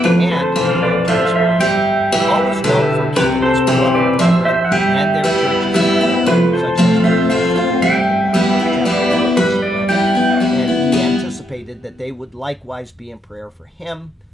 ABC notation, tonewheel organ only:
X:1
M:3/4
L:1/16
Q:1/4=116
K:Gmix
V:1 name="Tonewheel organ"
z4 [Acf]3 z [Acf]3 z | z4 [GBe]3 z [GBe]3 z | z4 [Gce]3 z [Gce]3 z | z4 [GBe]3 z [GBe]3 z |
z4 [Acf]3 z [Acf]3 z | z4 [GBe]3 z [GBd]3 z | z12 | z12 |]